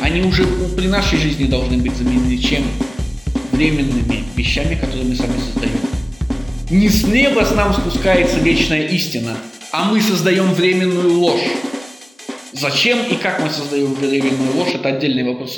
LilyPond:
<<
  \new Staff \with { instrumentName = "808-style bass" } { \clef bass \time 4/4 \key dis \minor \tempo 4 = 163 gis,,8 r8 gis,,8 gis,,2 r8 | gis,,8 r8 gis,,8 gis,,2 r8 | dis,,8 r4 dis,,2 r8 | dis,,8 r8 dis,,8 dis,,2 r8 |
dis,,8 r8 dis,,8 dis,,2 r8 | dis,,8 r8 dis,,8 dis,,2 r8 | r1 | r1 |
r1 | r1 | }
  \new DrumStaff \with { instrumentName = "Drums" } \drummode { \time 4/4 <hho bd>8 hho16 bd16 <hho sn>16 sn16 hho16 hh16 hho8 <hho sn>16 bd16 <hho sn>8 hho16 bd16 | <hho bd>16 sn16 <hho bd>16 bd16 <hho sn>8 <hho sn>16 <hho sn>16 <hho bd>8 <hho sn>16 <hho sn>16 <hho sn>16 hho16 <hho sn>16 sn16 | <hho bd>8 hho16 bd16 <hho sn>16 sn16 <hho sn>16 <hho sn>16 hho8 <hho sn>16 bd16 <hho sn>8 hho16 bd16 | <hho bd>16 sn16 <hho bd>16 bd16 <hho sn>8 hho8 <hho sn>16 <hho sn>16 <hho sn>8 <hho sn>16 <hho sn>16 <hho sn>16 <hho sn>16 |
<hho bd>8 hho16 bd16 <hho sn>16 sn16 hho16 hh16 hho8 <hho sn>16 bd16 <hho sn>8 <hho sn>16 <hho sn>16 | <hho sn>16 <hho sn>16 <hho bd>16 bd16 <hho sn>8 <hho sn>16 sn16 <hho sn>16 <hho sn>16 <hho sn>32 <hho sn>32 <hho sn>16 <hho sn>32 <hho sn>32 <hho sn>8. | hho8 hho8 hho16 sn16 hho16 hh16 hho8 <hho sn>8 hho8 hho8 | hho16 sn16 hho8 hho8 hho16 sn16 hho8 <hho sn>16 sn16 <hho sn>16 <hho sn>16 <hho sn>16 <hho sn>16 |
hho8 hho8 hho16 sn16 hho16 hh16 hho8 <hho sn>8 hho8 <hho sn>8 | hho16 <hho sn>8 hho16 hho8 hho16 sn16 hho8 <hho sn>32 <hho sn>32 <hho sn>16 <hho sn>32 <hho sn>32 <hho sn>16 <hho sn>16 hho16 | }
>>